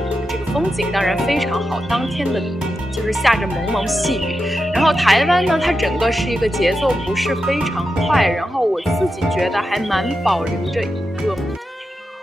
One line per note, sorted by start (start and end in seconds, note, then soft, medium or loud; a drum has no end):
0.00 0.27 C2 loud
0.00 0.45 F4 medium
0.00 0.45 A4 medium
0.00 0.45 C5 medium
0.00 0.44 F5 medium
0.11 cowbell loud
0.11 high conga soft
0.11 low agogo medium
0.29 0.46 C2 medium
0.29 cowbell medium
0.29 high conga soft
0.29 low agogo loud
0.29 claves medium
0.47 1.31 A#1 loud
0.47 cowbell medium
0.47 high conga medium
0.47 low timbale medium
0.47 low agogo medium
0.65 cowbell medium
0.65 high conga medium
0.65 low agogo medium
0.82 cowbell loud
0.82 high conga soft
0.82 low agogo loud
0.82 claves medium
0.97 0.99 E5 medium
0.97 low agogo medium
1.02 1.19 F4 medium
1.02 1.19 C5 medium
1.02 1.19 D5 medium
1.02 1.18 F5 medium
1.02 high conga soft
1.18 1.36 A#4 medium
1.18 1.36 F5 medium
1.18 1.35 G5 loud
1.18 1.36 A#5 loud
1.18 cowbell medium
1.18 high conga loud
1.18 low agogo loud
1.18 claves medium
1.36 1.86 F2 loud
1.36 1.87 G3 soft
1.36 1.87 C4 soft
1.36 1.88 D4 medium
1.36 1.87 G4 medium
1.36 1.87 C5 medium
1.36 1.86 D5 medium
1.36 1.86 G5 medium
1.36 low agogo medium
1.54 cowbell loud
1.54 high conga soft
1.72 high conga soft
1.72 low agogo medium
1.89 2.73 F2 loud
1.89 cowbell medium
1.89 high conga medium
1.89 low timbale medium
1.89 low agogo loud
1.89 claves medium
2.08 high conga medium
2.25 3.65 G3 medium
2.25 3.65 A3 medium
2.25 3.65 D#4 medium
2.25 cowbell loud
2.25 high conga soft
2.25 low agogo medium
2.44 high conga soft
2.61 cowbell medium
2.61 high conga loud
2.61 low agogo loud
2.61 claves medium
2.79 3.29 C2 loud
2.79 high conga soft
2.79 low agogo medium
2.97 cowbell loud
2.97 high conga soft
2.97 low agogo medium
3.15 3.33 A#5 loud
3.15 cowbell medium
3.15 high conga soft
3.15 low agogo loud
3.15 claves medium
3.33 4.16 A#1 medium
3.33 3.50 A5 medium
3.33 cowbell medium
3.33 high conga medium
3.33 low timbale medium
3.33 low agogo medium
3.50 3.68 G5 loud
3.50 cowbell medium
3.50 high conga medium
3.50 low agogo medium
3.68 3.86 F5 medium
3.68 cowbell loud
3.68 high conga soft
3.68 low agogo loud
3.68 claves medium
3.86 4.37 G3 medium
3.86 4.37 C4 soft
3.86 4.38 D4 medium
3.86 4.04 D#5 medium
3.86 high conga soft
3.86 low agogo medium
4.04 4.22 D5 loud
4.04 cowbell medium
4.04 high conga loud
4.04 low agogo loud
4.04 claves medium
4.21 4.71 F2 medium
4.21 4.40 C5 medium
4.21 low agogo medium
4.39 4.57 D5 medium
4.39 cowbell loud
4.39 high conga soft
4.57 4.75 D#5 medium
4.57 high conga soft
4.57 low agogo medium
4.75 5.58 F2 medium
4.75 4.93 F5 medium
4.75 cowbell medium
4.75 high conga medium
4.75 low timbale medium
4.75 low agogo loud
4.75 claves medium
4.94 5.11 F#5 loud
4.94 high conga medium
5.11 5.29 G5 loud
5.11 cowbell loud
5.11 high conga soft
5.11 low agogo medium
5.30 5.47 C5 medium
5.30 high conga soft
5.47 5.65 D#5 loud
5.47 cowbell medium
5.47 high conga loud
5.47 low agogo loud
5.47 claves medium
5.64 6.14 C2 loud
5.64 6.50 G3 medium
5.64 6.51 A3 medium
5.64 6.51 D#4 medium
5.64 5.83 G5 medium
5.64 high conga soft
5.64 low agogo medium
5.82 6.00 A5 loud
5.82 cowbell loud
5.82 high conga soft
5.82 low agogo medium
6.00 6.12 F5 loud
6.00 cowbell medium
6.00 high conga soft
6.00 low agogo loud
6.00 claves medium
6.18 7.01 A#1 loud
6.18 cowbell medium
6.18 high conga medium
6.18 low timbale medium
6.18 low agogo medium
6.36 cowbell medium
6.36 high conga medium
6.36 low agogo medium
6.54 7.93 G3 medium
6.54 7.93 C4 medium
6.54 7.93 D4 medium
6.54 6.72 G5 medium
6.54 cowbell loud
6.54 high conga soft
6.54 low agogo loud
6.54 claves medium
6.72 6.90 A5 loud
6.72 high conga soft
6.72 low agogo medium
6.89 7.07 A#5 loud
6.89 cowbell medium
6.89 high conga loud
6.89 low agogo loud
6.89 claves medium
7.07 7.57 F2 loud
7.07 7.25 C6 medium
7.07 low agogo medium
7.25 7.43 D6 loud
7.25 cowbell loud
7.25 high conga soft
7.43 7.60 D#6 loud
7.43 high conga soft
7.43 low agogo loud
7.61 7.94 F2 medium
7.61 7.73 D6 loud
7.61 cowbell medium
7.61 high conga medium
7.61 low timbale medium
7.61 low agogo loud
7.61 claves medium
7.74 7.85 C6 medium
7.79 high conga medium
7.86 7.97 A#5 loud
7.96 8.10 F2 loud
7.96 8.08 D#5 medium
7.96 8.08 F5 medium
7.96 8.08 A5 loud
7.96 cowbell loud
7.96 low conga loud
7.96 high timbale loud
7.96 claves loud
8.14 8.28 F2 loud
8.14 8.26 D#5 medium
8.14 8.26 F5 loud
8.14 8.26 A5 medium
8.14 cowbell medium
8.14 low conga loud
8.14 high timbale loud
8.14 claves loud
8.85 8.99 F2 medium
8.85 8.97 D#5 loud
8.85 8.97 F5 medium
8.85 8.97 A5 loud
8.85 cowbell loud
8.85 low conga loud
8.85 high timbale loud
8.85 claves loud
9.04 9.24 G5 loud
9.21 9.35 F2 loud
9.21 9.34 D#5 medium
9.21 9.33 F5 loud
9.21 9.34 A5 loud
9.21 9.42 A5 medium
9.21 cowbell medium
9.21 low conga loud
9.21 high timbale loud
9.21 claves loud
9.39 9.77 C4 medium
9.39 9.77 D4 medium
9.39 9.78 F4 medium
9.39 9.78 A4 medium
9.39 9.60 A#5 loud
9.39 high conga soft
9.39 high timbale medium
9.39 claves medium
9.59 9.96 G5 medium
9.59 high conga soft
9.75 high conga medium
9.75 high timbale medium
9.75 claves medium
9.93 10.43 F2 medium
9.93 10.25 C4 medium
9.93 10.25 D4 medium
9.93 10.25 F4 medium
9.93 10.25 C5 medium
9.93 10.29 F5 medium
9.93 high conga soft
10.11 high conga soft
10.11 high timbale medium
10.29 10.50 D5 medium
10.29 high conga soft
10.29 high timbale medium
10.38 10.70 C4 medium
10.38 10.70 D4 medium
10.38 10.70 F4 medium
10.38 10.70 A4 medium
10.47 11.31 F#2 medium
10.47 10.68 F5 medium
10.47 high conga medium
10.47 high timbale medium
10.47 low timbale medium
10.47 claves medium
10.66 11.38 C#5 medium
10.66 high conga medium
10.83 11.21 A#3 medium
10.83 11.21 C#4 medium
10.83 11.21 E4 medium
10.83 11.22 G#4 medium
10.83 high conga soft
10.83 high timbale medium
11.03 high conga soft
11.19 high conga medium
11.19 high timbale medium
11.19 claves medium
11.36 11.58 C#2 medium
11.36 11.58 A#3 medium
11.36 11.58 C#4 medium
11.36 11.58 E4 medium
11.36 11.58 G#4 medium
11.36 high conga medium
11.55 high timbale medium